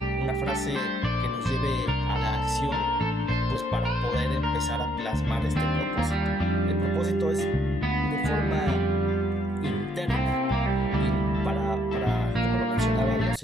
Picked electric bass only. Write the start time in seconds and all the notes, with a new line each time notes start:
Already playing: C2
1.03 A#1
1.46 A#1
1.88 C2
3.01 A1
3.29 A#1
3.72 A#1
4.14 D2
5.13 D2
5.27 C#2
5.41 D2
5.55 D#2
5.98 D#2
6.40 F2
7.54 C#2
7.82 D2
8.24 D2
8.67 F2
10.08 C2
10.51 C2
10.93 D2
12.07 A#1
12.35 A#1
12.78 A#1
13.20 A#1